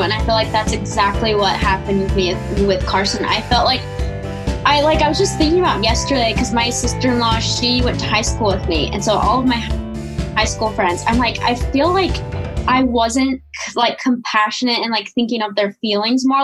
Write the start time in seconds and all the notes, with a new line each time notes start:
Already playing: A1 C#4 E4 F4 A4 C#5
0.18 A1 C#4 E4 A4 B4, kick, hi-hat pedal, ride
0.42 G1 C#4 E4 G4 A4 E5, open hi-hat
0.66 A1 C#4 E4 A4 B4, kick, snare, hi-hat pedal, ride
0.91 C#2 E4 G4, open hi-hat
1.14 D2 D3 F3 A3 D4 E4 F4 A4 B4 D5, kick, hi-hat pedal, ride
1.38 D2 F4 A4, open hi-hat
1.50 A3 D4 E4 A4
1.61 D2 E4 F4 G4 A4 D5, kick, snare, hi-hat pedal, ride
1.84 D2 A3 D4 E4 F4 A4, open hi-hat
2.09 D2 A3 E4 F4 A4 D5, kick, hi-hat pedal, ride
2.33 C2 A3 D4 E4 F4 A4 C5, open hi-hat
2.55 D2 A3 D4 E4 F4 A4 D5, kick, snare, hi-hat pedal, ride
2.80 G1 G3 D4 G4 B4 D5, kick, crash
3.04 G4 B4, hi-hat pedal, ride
3.28 G1 F4 A4, open hi-hat
3.40 D4 G4 B4
3.52 G1 D4 G4 B4 D5, kick, snare, hi-hat pedal, ride
3.75 G1 G3 D4 G4 B4, open hi-hat
3.99 G1 D4 F4 G4 B4 E5, kick, hi-hat pedal, ride
4.23 G1 G3 D4 E4 G4 B4 E5, open hi-hat
4.47 G1 G3 D4 G4 A4 B4 D5, kick, snare, hi-hat pedal, ride
4.70 B1 E4 G4, open hi-hat
4.94 C2 C3 E3 G3 C4 E4 G4 C5 E5, kick, hi-hat pedal, ride
5.18 C2 F4 A4, open hi-hat
5.31 G3 C4 E4 C5
5.41 C2 E4 G4 C5 E5, kick, snare, hi-hat pedal, ride
5.65 C2 G3 C4 E4 F4 A4 C5, open hi-hat
5.89 C2 C4 E4 G4 C5 D5, kick, hi-hat pedal, ride
6.12 B1 G3 C4 D4 E4 F4 G4 C5 E5, open hi-hat
6.36 C2 G3 C4 E4 G4 C5 E5, kick, snare, hi-hat pedal, ride
6.60 G1 E4 G4, open hi-hat
6.84 A1 A2 E3 A3 C#4 E4 A4 B4 C#5 E5, kick, hi-hat pedal, ride
7.07 A1 F4 A4, open hi-hat
7.20 A3 C#4 E4 A4
7.31 A1 E4 G4 A4 C#5 E5, kick, snare, hi-hat pedal, ride
7.55 A1 A3 C#4 E4 F4 A4, open hi-hat
7.79 A1 C#4 E4 A4 C#5 E5, kick, snare
7.92 snare
8.03 G1 A3 C#4 E4 G4 A4 C#5 G5, high tom
8.26 A1 A3 C#4 E4 A4 C#5 G5, kick
8.51 C#2 E4 G4, floor tom
8.63 floor tom
8.75 D2 D3 F3 A3 D4 E4 F4 A4 B4 D5 E5, kick, closed hi-hat
8.99 D2 F4 A4, open hi-hat
9.11 A3 D4 E4 A4
9.22 D2 E4 F4 G4 D5 E5, kick, snare, closed hi-hat
9.46 D2 F4 A4, open hi-hat
9.58 A3 D4 E4 A4
9.70 A3 E4 F4 D5 E5, kick, closed hi-hat
9.94 D2 A3 D4 E4 F4 A4, open hi-hat
10.18 D2 A3 D4 E4 F4 A4 D5 E5, kick, snare, closed hi-hat
10.41 G1 G3 D4 G4 B4 D5, kick, open hi-hat
10.65 G3 D4 G4 B4, closed hi-hat
10.89 G1 F4 A4, open hi-hat
11.02 D4 G4 B4
11.12 G1 D4 G4 B4 D5, kick, snare, closed hi-hat
11.36 G1 G4 B4, open hi-hat
11.50 D4 G4 B4
11.61 D4 F4 G4 B4 E5, kick, closed hi-hat
11.84 G1 G3 D4 E4 G4 B4, open hi-hat
12.08 G1 G3 D4 G4 A4 B4 D5, kick, snare
12.20 high tom
12.32 G1 G3 D4 E4 G4 B4, mid tom
12.45 floor tom
12.56 D2 D3 F3 A3 D4 E4 F4 A4 D5 E5, kick, floor tom, splash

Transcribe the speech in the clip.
And I feel like that's exactly what happened with me with Carson. I felt like I like I was just thinking about yesterday because my sister in law, she went to high school with me. And so all of my high school friends, I'm like, I feel like I wasn't like compassionate and like thinking of their feelings more.